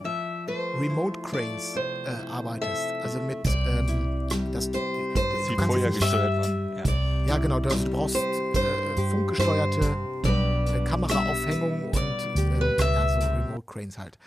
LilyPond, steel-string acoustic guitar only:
\new Staff \with { instrumentName = "Steel-string acoustic guitar" } { \time 4/4 \key c \major \tempo 4 = 71 e''8 c''4 d''8 c''4 e''4 | d''4 r8 c''8 c''4 e''4 | d''4 r8 c''8 c''4 c''4 | d''4 e''4 d''8. b'16 e''4 | }